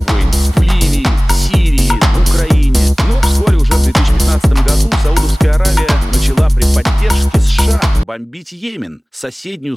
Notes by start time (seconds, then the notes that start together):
0.08 kick, clap, closed hi-hat, shaker
0.21 B1, closed hi-hat, shaker
0.33 C#2, open hi-hat, shaker
0.45 closed hi-hat, shaker
0.57 kick, closed hi-hat, shaker
0.69 clap, closed hi-hat, shaker
0.81 F#1, open hi-hat, shaker
0.93 closed hi-hat, shaker
1.05 kick, clap, closed hi-hat, shaker
1.17 closed hi-hat, shaker
1.29 F#1, open hi-hat, high woodblock, shaker
1.42 closed hi-hat, shaker
1.54 kick, closed hi-hat, shaker
1.66 closed hi-hat, shaker
1.78 F#1, open hi-hat, shaker
1.90 closed hi-hat, high woodblock, shaker
2.02 kick, clap, closed hi-hat, shaker
2.14 E1, closed hi-hat, shaker
2.26 F#1, open hi-hat, shaker
2.38 closed hi-hat, shaker
2.50 kick, closed hi-hat, shaker
2.63 closed hi-hat, shaker
2.75 C#2, open hi-hat, shaker
2.87 closed hi-hat, shaker
2.99 kick, clap, closed hi-hat, shaker
3.11 closed hi-hat, shaker
3.23 C#2, open hi-hat, high woodblock, shaker
3.35 closed hi-hat, shaker
3.47 kick, closed hi-hat, shaker
3.59 closed hi-hat, shaker
3.71 C#2, open hi-hat, high woodblock, shaker
3.84 closed hi-hat, shaker
3.96 kick, clap, closed hi-hat, shaker
4.08 B1, closed hi-hat, shaker
4.20 C#2, open hi-hat, shaker
4.32 closed hi-hat, shaker
4.44 kick, closed hi-hat, shaker
4.56 clap, closed hi-hat, shaker
4.68 G#1, open hi-hat, shaker
4.80 closed hi-hat, shaker
4.92 kick, clap, closed hi-hat, shaker
5.05 closed hi-hat, shaker
5.17 G#1, open hi-hat, high woodblock, shaker
5.29 closed hi-hat, shaker
5.41 kick, closed hi-hat, shaker
5.53 closed hi-hat, shaker
5.65 G#1, open hi-hat, shaker
5.77 closed hi-hat, high woodblock, shaker
5.89 kick, clap, closed hi-hat, shaker
6.01 F#1, closed hi-hat, shaker
6.13 G#1, open hi-hat, shaker
6.26 closed hi-hat, shaker
6.38 kick, closed hi-hat, shaker
6.50 closed hi-hat, shaker
6.62 C#2, open hi-hat, shaker
6.74 closed hi-hat, shaker
6.86 kick, clap, closed hi-hat, shaker
6.98 closed hi-hat, shaker
7.10 C#2, open hi-hat, high woodblock, shaker
7.22 closed hi-hat, shaker
7.34 kick, closed hi-hat, shaker
7.46 closed hi-hat, shaker
7.58 C#2, open hi-hat, high woodblock, shaker
7.71 closed hi-hat, shaker
7.83 kick, clap, closed hi-hat, shaker
7.95 B1, closed hi-hat, shaker